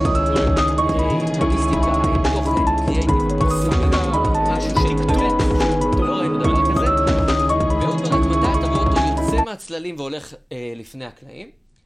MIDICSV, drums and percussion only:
0, 0, Header, 1, 2, 480
1, 0, Start_track
1, 0, Key_signature, 4, "minor"
1, 0, Tempo, 419580
1, 1611, Time_signature, 4, 2, 24, 8
1, 10811, End_track
2, 0, Start_track
2, 0, Title_t, "Drums"
2, 57, Note_on_c, 9, 36, 100
2, 58, Note_on_c, 9, 42, 69
2, 171, Note_off_c, 9, 42, 0
2, 171, Note_on_c, 9, 42, 82
2, 172, Note_off_c, 9, 36, 0
2, 286, Note_off_c, 9, 42, 0
2, 298, Note_on_c, 9, 42, 55
2, 411, Note_off_c, 9, 42, 0
2, 411, Note_on_c, 9, 36, 102
2, 411, Note_on_c, 9, 42, 86
2, 412, Note_on_c, 9, 38, 90
2, 416, Note_on_c, 9, 39, 68
2, 526, Note_off_c, 9, 36, 0
2, 526, Note_off_c, 9, 38, 0
2, 526, Note_off_c, 9, 42, 0
2, 530, Note_off_c, 9, 39, 0
2, 539, Note_on_c, 9, 36, 106
2, 651, Note_on_c, 9, 38, 116
2, 651, Note_on_c, 9, 42, 83
2, 653, Note_off_c, 9, 36, 0
2, 655, Note_on_c, 9, 39, 95
2, 765, Note_off_c, 9, 38, 0
2, 766, Note_off_c, 9, 42, 0
2, 769, Note_off_c, 9, 39, 0
2, 778, Note_on_c, 9, 42, 64
2, 892, Note_off_c, 9, 42, 0
2, 892, Note_on_c, 9, 42, 90
2, 1006, Note_off_c, 9, 42, 0
2, 1019, Note_on_c, 9, 36, 89
2, 1019, Note_on_c, 9, 42, 55
2, 1131, Note_off_c, 9, 42, 0
2, 1131, Note_on_c, 9, 42, 68
2, 1133, Note_off_c, 9, 36, 0
2, 1246, Note_off_c, 9, 42, 0
2, 1258, Note_on_c, 9, 42, 56
2, 1371, Note_off_c, 9, 42, 0
2, 1371, Note_on_c, 9, 42, 44
2, 1451, Note_off_c, 9, 42, 0
2, 1451, Note_on_c, 9, 42, 57
2, 1531, Note_off_c, 9, 42, 0
2, 1531, Note_on_c, 9, 42, 75
2, 1611, Note_off_c, 9, 42, 0
2, 1611, Note_on_c, 9, 36, 110
2, 1611, Note_on_c, 9, 42, 85
2, 1725, Note_off_c, 9, 42, 0
2, 1726, Note_off_c, 9, 36, 0
2, 1739, Note_on_c, 9, 42, 55
2, 1851, Note_off_c, 9, 42, 0
2, 1851, Note_on_c, 9, 42, 72
2, 1966, Note_off_c, 9, 42, 0
2, 1977, Note_on_c, 9, 36, 94
2, 1979, Note_on_c, 9, 42, 71
2, 2091, Note_off_c, 9, 42, 0
2, 2091, Note_on_c, 9, 42, 80
2, 2092, Note_off_c, 9, 36, 0
2, 2206, Note_off_c, 9, 42, 0
2, 2219, Note_on_c, 9, 42, 58
2, 2331, Note_off_c, 9, 42, 0
2, 2331, Note_on_c, 9, 36, 101
2, 2331, Note_on_c, 9, 42, 90
2, 2446, Note_off_c, 9, 36, 0
2, 2446, Note_off_c, 9, 42, 0
2, 2459, Note_on_c, 9, 36, 107
2, 2571, Note_on_c, 9, 38, 120
2, 2571, Note_on_c, 9, 42, 85
2, 2573, Note_off_c, 9, 36, 0
2, 2575, Note_on_c, 9, 39, 93
2, 2685, Note_off_c, 9, 38, 0
2, 2686, Note_off_c, 9, 42, 0
2, 2689, Note_off_c, 9, 39, 0
2, 2699, Note_on_c, 9, 42, 66
2, 2811, Note_off_c, 9, 42, 0
2, 2811, Note_on_c, 9, 42, 94
2, 2926, Note_off_c, 9, 42, 0
2, 2938, Note_on_c, 9, 42, 55
2, 2939, Note_on_c, 9, 36, 93
2, 3051, Note_off_c, 9, 42, 0
2, 3051, Note_on_c, 9, 42, 67
2, 3053, Note_off_c, 9, 36, 0
2, 3166, Note_off_c, 9, 42, 0
2, 3179, Note_on_c, 9, 42, 58
2, 3291, Note_on_c, 9, 36, 98
2, 3292, Note_off_c, 9, 42, 0
2, 3292, Note_on_c, 9, 42, 44
2, 3371, Note_off_c, 9, 42, 0
2, 3371, Note_on_c, 9, 42, 60
2, 3405, Note_off_c, 9, 36, 0
2, 3451, Note_off_c, 9, 42, 0
2, 3451, Note_on_c, 9, 42, 76
2, 3531, Note_off_c, 9, 42, 0
2, 3531, Note_on_c, 9, 36, 110
2, 3531, Note_on_c, 9, 42, 85
2, 3646, Note_off_c, 9, 36, 0
2, 3646, Note_off_c, 9, 42, 0
2, 3659, Note_on_c, 9, 42, 55
2, 3771, Note_off_c, 9, 42, 0
2, 3771, Note_on_c, 9, 42, 71
2, 3886, Note_off_c, 9, 42, 0
2, 3897, Note_on_c, 9, 36, 96
2, 3898, Note_on_c, 9, 42, 72
2, 4011, Note_off_c, 9, 42, 0
2, 4011, Note_on_c, 9, 42, 78
2, 4012, Note_off_c, 9, 36, 0
2, 4126, Note_off_c, 9, 42, 0
2, 4139, Note_on_c, 9, 42, 57
2, 4251, Note_off_c, 9, 42, 0
2, 4251, Note_on_c, 9, 36, 103
2, 4251, Note_on_c, 9, 42, 85
2, 4252, Note_on_c, 9, 38, 87
2, 4256, Note_on_c, 9, 39, 70
2, 4366, Note_off_c, 9, 36, 0
2, 4366, Note_off_c, 9, 38, 0
2, 4366, Note_off_c, 9, 42, 0
2, 4370, Note_off_c, 9, 39, 0
2, 4379, Note_on_c, 9, 36, 109
2, 4491, Note_on_c, 9, 38, 120
2, 4491, Note_on_c, 9, 42, 88
2, 4494, Note_off_c, 9, 36, 0
2, 4495, Note_on_c, 9, 39, 93
2, 4605, Note_off_c, 9, 38, 0
2, 4606, Note_off_c, 9, 42, 0
2, 4610, Note_off_c, 9, 39, 0
2, 4619, Note_on_c, 9, 42, 67
2, 4732, Note_off_c, 9, 42, 0
2, 4732, Note_on_c, 9, 42, 92
2, 4846, Note_off_c, 9, 42, 0
2, 4859, Note_on_c, 9, 36, 88
2, 4859, Note_on_c, 9, 42, 57
2, 4972, Note_off_c, 9, 42, 0
2, 4972, Note_on_c, 9, 42, 67
2, 4974, Note_off_c, 9, 36, 0
2, 5086, Note_off_c, 9, 42, 0
2, 5099, Note_on_c, 9, 42, 56
2, 5212, Note_off_c, 9, 42, 0
2, 5212, Note_on_c, 9, 42, 44
2, 5292, Note_off_c, 9, 42, 0
2, 5292, Note_on_c, 9, 42, 61
2, 5371, Note_off_c, 9, 42, 0
2, 5371, Note_on_c, 9, 42, 73
2, 5451, Note_on_c, 9, 36, 114
2, 5452, Note_off_c, 9, 42, 0
2, 5452, Note_on_c, 9, 42, 85
2, 5566, Note_off_c, 9, 36, 0
2, 5566, Note_off_c, 9, 42, 0
2, 5579, Note_on_c, 9, 42, 57
2, 5692, Note_off_c, 9, 42, 0
2, 5692, Note_on_c, 9, 42, 53
2, 5806, Note_off_c, 9, 42, 0
2, 5817, Note_on_c, 9, 36, 99
2, 5819, Note_on_c, 9, 42, 90
2, 5932, Note_off_c, 9, 36, 0
2, 5932, Note_off_c, 9, 42, 0
2, 5932, Note_on_c, 9, 42, 80
2, 6046, Note_off_c, 9, 42, 0
2, 6059, Note_on_c, 9, 42, 58
2, 6171, Note_on_c, 9, 36, 103
2, 6171, Note_on_c, 9, 46, 83
2, 6172, Note_on_c, 9, 38, 88
2, 6173, Note_off_c, 9, 42, 0
2, 6176, Note_on_c, 9, 39, 70
2, 6286, Note_off_c, 9, 36, 0
2, 6286, Note_off_c, 9, 38, 0
2, 6286, Note_off_c, 9, 46, 0
2, 6290, Note_off_c, 9, 39, 0
2, 6299, Note_on_c, 9, 36, 109
2, 6411, Note_on_c, 9, 38, 114
2, 6411, Note_on_c, 9, 42, 87
2, 6413, Note_off_c, 9, 36, 0
2, 6415, Note_on_c, 9, 39, 92
2, 6525, Note_off_c, 9, 38, 0
2, 6526, Note_off_c, 9, 42, 0
2, 6529, Note_off_c, 9, 39, 0
2, 6539, Note_on_c, 9, 42, 64
2, 6651, Note_off_c, 9, 42, 0
2, 6651, Note_on_c, 9, 42, 96
2, 6766, Note_off_c, 9, 42, 0
2, 6778, Note_on_c, 9, 42, 57
2, 6779, Note_on_c, 9, 36, 89
2, 6893, Note_off_c, 9, 36, 0
2, 6893, Note_off_c, 9, 42, 0
2, 7371, Note_on_c, 9, 36, 114
2, 7371, Note_on_c, 9, 42, 83
2, 7486, Note_off_c, 9, 36, 0
2, 7486, Note_off_c, 9, 42, 0
2, 7499, Note_on_c, 9, 42, 54
2, 7612, Note_off_c, 9, 42, 0
2, 7612, Note_on_c, 9, 42, 70
2, 7726, Note_off_c, 9, 42, 0
2, 7738, Note_on_c, 9, 36, 101
2, 7739, Note_on_c, 9, 42, 72
2, 7851, Note_off_c, 9, 42, 0
2, 7851, Note_on_c, 9, 42, 81
2, 7852, Note_off_c, 9, 36, 0
2, 7966, Note_off_c, 9, 42, 0
2, 7979, Note_on_c, 9, 42, 57
2, 8092, Note_off_c, 9, 42, 0
2, 8092, Note_on_c, 9, 36, 106
2, 8092, Note_on_c, 9, 38, 88
2, 8092, Note_on_c, 9, 42, 86
2, 8096, Note_on_c, 9, 39, 70
2, 8206, Note_off_c, 9, 36, 0
2, 8206, Note_off_c, 9, 38, 0
2, 8206, Note_off_c, 9, 42, 0
2, 8210, Note_off_c, 9, 39, 0
2, 8219, Note_on_c, 9, 36, 105
2, 8331, Note_on_c, 9, 38, 118
2, 8332, Note_on_c, 9, 42, 87
2, 8334, Note_off_c, 9, 36, 0
2, 8336, Note_on_c, 9, 39, 93
2, 8446, Note_off_c, 9, 38, 0
2, 8446, Note_off_c, 9, 42, 0
2, 8450, Note_off_c, 9, 39, 0
2, 8459, Note_on_c, 9, 42, 66
2, 8571, Note_off_c, 9, 42, 0
2, 8571, Note_on_c, 9, 42, 94
2, 8686, Note_off_c, 9, 42, 0
2, 8699, Note_on_c, 9, 36, 86
2, 8699, Note_on_c, 9, 42, 58
2, 8811, Note_off_c, 9, 42, 0
2, 8811, Note_on_c, 9, 42, 64
2, 8813, Note_off_c, 9, 36, 0
2, 8926, Note_off_c, 9, 42, 0
2, 8939, Note_on_c, 9, 42, 57
2, 9052, Note_off_c, 9, 42, 0
2, 9052, Note_on_c, 9, 42, 45
2, 9131, Note_off_c, 9, 42, 0
2, 9131, Note_on_c, 9, 42, 59
2, 9211, Note_off_c, 9, 42, 0
2, 9211, Note_on_c, 9, 42, 75
2, 9291, Note_off_c, 9, 42, 0
2, 9291, Note_on_c, 9, 36, 114
2, 9291, Note_on_c, 9, 42, 82
2, 9406, Note_off_c, 9, 36, 0
2, 9406, Note_off_c, 9, 42, 0
2, 9419, Note_on_c, 9, 42, 57
2, 9531, Note_off_c, 9, 42, 0
2, 9531, Note_on_c, 9, 42, 71
2, 9646, Note_off_c, 9, 42, 0
2, 9658, Note_on_c, 9, 36, 96
2, 9659, Note_on_c, 9, 42, 70
2, 9771, Note_off_c, 9, 42, 0
2, 9771, Note_on_c, 9, 42, 81
2, 9772, Note_off_c, 9, 36, 0
2, 9886, Note_off_c, 9, 42, 0
2, 9899, Note_on_c, 9, 42, 57
2, 10011, Note_off_c, 9, 42, 0
2, 10011, Note_on_c, 9, 36, 103
2, 10011, Note_on_c, 9, 42, 88
2, 10126, Note_off_c, 9, 36, 0
2, 10126, Note_off_c, 9, 42, 0
2, 10139, Note_on_c, 9, 36, 106
2, 10251, Note_on_c, 9, 38, 113
2, 10251, Note_on_c, 9, 42, 86
2, 10253, Note_off_c, 9, 36, 0
2, 10255, Note_on_c, 9, 39, 90
2, 10365, Note_off_c, 9, 38, 0
2, 10365, Note_off_c, 9, 42, 0
2, 10369, Note_off_c, 9, 39, 0
2, 10378, Note_on_c, 9, 42, 65
2, 10492, Note_off_c, 9, 42, 0
2, 10492, Note_on_c, 9, 42, 91
2, 10606, Note_off_c, 9, 42, 0
2, 10619, Note_on_c, 9, 36, 91
2, 10619, Note_on_c, 9, 42, 57
2, 10731, Note_off_c, 9, 42, 0
2, 10731, Note_on_c, 9, 42, 69
2, 10733, Note_off_c, 9, 36, 0
2, 10811, Note_off_c, 9, 42, 0
2, 10811, End_track
0, 0, End_of_file